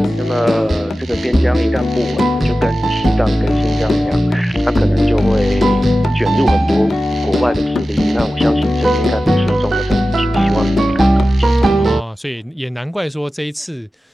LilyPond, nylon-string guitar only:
\new Staff \with { instrumentName = "Nylon-string guitar" } { \time 4/4 \key d \major \tempo 4 = 140 <e a cis' e'>4 <e a cis' e'>8 <a cis' e'>8 r8 <a cis' e'>8 <e a cis' e'>8 <a cis' e'>8 | <d a b fis'>4 <d a b fis'>8 <a b fis'>8 r8 <a cis' e'>8 <e a cis' e'>8 <a cis' e'>8 | <d a d' fis'>4 <d a d' fis'>8 <a d' fis'>8 r8 <bes d' f'>8 <f bes d' f'>8 <bes d' f'>8 | <b, d g b g'>4 <b, d g b g'>8 <g b g'>8 r8 <g cis' e'>8 <e g cis' e'>8 <g cis' e'>8 |
<d a d' fis'>4 <d a d' fis'>8 <a d' fis'>8 r8 <a d' fis'>8 <d a d' fis'>8 <a d' fis'>8 | <d a b fis'>8 <a b fis'>4 <a b fis'>8 r4 <g b fis'>4 | <e g cis' e'>8 <g cis' e'>4 <g cis' e'>8 r4 <e bes c' e'>4 | }